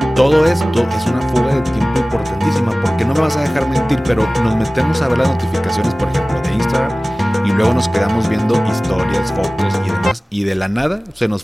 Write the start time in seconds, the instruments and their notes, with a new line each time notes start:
0.01 fingered electric bass C2, grand piano G3 G4 G5, cowbell, high timbale, low agogo, maracas
0.16 cowbell, high conga, low timbale, maracas
0.31 grand piano A#2 A#3 A#4, cowbell, high conga, low timbale, maracas
0.46 fingered electric bass F2, grand piano G3 G4 G5, cowbell, high conga, low agogo, maracas
0.61 cowbell, high conga, low timbale, low agogo, maracas
0.76 grand piano A2 A3 A4, cowbell, high conga, low agogo, maracas
0.91 cowbell, high conga, low agogo, maracas
1.06 grand piano C3 C4 F4, cowbell, high conga, maracas
1.21 fingered electric bass C2, cowbell, low agogo, maracas
1.35 grand piano A2 A3 A4, cowbell, high conga, low conga, low agogo, maracas
1.51 grand piano C3 C4 F4, high conga, low conga, maracas
1.65 fingered electric bass C2, cowbell, high conga, low agogo, maracas
1.80 grand piano A#2 A#3 A#4, high conga, low agogo, maracas
1.96 cowbell, high conga, low agogo, maracas
2.10 grand piano E3 E4 G4, high conga, maracas
2.25 cowbell, high conga, low agogo, maracas
2.40 fingered electric bass G2, grand piano A#2 A#3 A#4, cowbell, low agogo, maracas
2.55 cowbell, high conga, maracas
2.70 fingered electric bass G2, grand piano A#2 A#3 A#4, cowbell, high conga, maracas
2.85 fingered electric bass F2, grand piano E3 E4 G4, cowbell, high conga, low agogo, maracas
3.00 cowbell, high conga, low agogo, maracas
3.15 grand piano A2 A3 A4, cowbell, high conga, low agogo, maracas
3.30 cowbell, high conga, low agogo, maracas
3.45 grand piano C3 C4 F4, cowbell, high conga, maracas
3.60 fingered electric bass C2, cowbell, high conga, low agogo, maracas
3.75 grand piano A2 A3 A4, cowbell, high conga, low conga, low agogo, maracas
3.90 grand piano C3 C4 F4, high conga, maracas
4.05 fingered electric bass C2, cowbell, high conga, low timbale, low agogo, maracas
4.20 grand piano A#2 A#3 A#4, high conga, low agogo, maracas
4.35 cowbell, low agogo, maracas
4.50 grand piano E3 E4 G4, high conga, maracas
4.65 cowbell, high conga, low agogo, maracas
4.79 fingered electric bass E2, grand piano A#2 A#3 A#4, cowbell, low agogo, maracas
4.95 cowbell, high conga, maracas
5.09 fingered electric bass E2, grand piano A#2 A#3 A#4, cowbell, high conga, maracas
5.24 fingered electric bass F2, grand piano E3 E4 G4, cowbell, high conga, low timbale, low agogo, maracas
5.39 cowbell, low agogo, maracas
5.54 grand piano A2 A3 A4, cowbell, high conga, low agogo, maracas
5.69 cowbell, high conga, low agogo, maracas
5.84 grand piano C3 C4 F4, cowbell, high conga, maracas
5.99 fingered electric bass C2, cowbell, low agogo, maracas
6.14 grand piano A2 A3 A4, cowbell, high conga, low conga, low agogo, maracas
6.29 grand piano C3 C4 F4, high conga, low conga, maracas
6.44 fingered electric bass C2, cowbell, high conga, low agogo, maracas
6.59 grand piano A#2 A#3 A#4, high conga, low agogo, maracas
6.74 cowbell, high conga, low agogo, maracas
6.89 grand piano E3 E4 G4, high conga, maracas
7.04 cowbell, high conga, low agogo, maracas
7.19 fingered electric bass G2, grand piano A#2 A#3 A#4, cowbell, low agogo, maracas
7.34 cowbell, high conga, maracas
7.49 grand piano A#2 A#3 A#4, cowbell, high conga, maracas
7.64 fingered electric bass F2, grand piano E3 E4 G4, cowbell, high conga, low timbale, low agogo, maracas
7.79 cowbell, high conga, low agogo, maracas
7.94 grand piano A2 A3 A4, cowbell, high conga, low agogo, maracas
8.09 cowbell, high conga, low agogo, maracas
8.24 grand piano C3 C4 F4, cowbell, high conga, maracas
8.38 fingered electric bass A2, cowbell, low agogo, maracas
8.54 grand piano A2 A3 A4, cowbell, high conga, low conga, low agogo, maracas
8.68 grand piano C3 C4 F4, high conga, maracas
8.83 fingered electric bass C2, cowbell, high conga, low agogo, maracas
8.98 grand piano A#2 A#3 A#4, high conga, low agogo, maracas
9.14 cowbell, high conga, low agogo, maracas
9.28 grand piano E3 E4 G4, high conga, maracas
9.44 cowbell, high bongo, high conga, low agogo, maracas
9.58 fingered electric bass G2, grand piano A#2 A#3 A#4, cowbell, high bongo, low agogo, maracas
9.74 cowbell, high bongo, high conga, maracas
9.88 grand piano A#2 A#3 A#4, cowbell, low bongo, high conga, maracas
10.03 fingered electric bass F2, grand piano E3 E4 G4, horn section G4 C5, cowbell, low bongo, high conga, low agogo, maracas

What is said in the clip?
todo esto es una fuga de tiempo importantísima porque no me vas a dejar mentir, pero nos metemos a ver las notificaciones, por ejemplo, de Instagram y luego nos quedamos viendo historias, fotos y demás y de la nada se nos